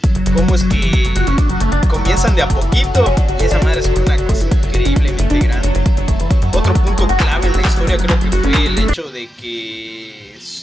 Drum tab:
HH |xxxxxxxxxxxxxxxx|xxxxxxxxxxxxxxxx|xxxxxxxxxxxxxxxx|xxxxxxxxxxxxxxxx|
CP |----------------|----------------|----------------|----------------|
BD |o---o-o-o---o---|o---o-o-o---o---|o---o-o-o---o---|o---o-o-o---o---|

HH |xxoxxxoxxxoxxxox|
CP |x---x---x---x---|
BD |o---o-o-o---o---|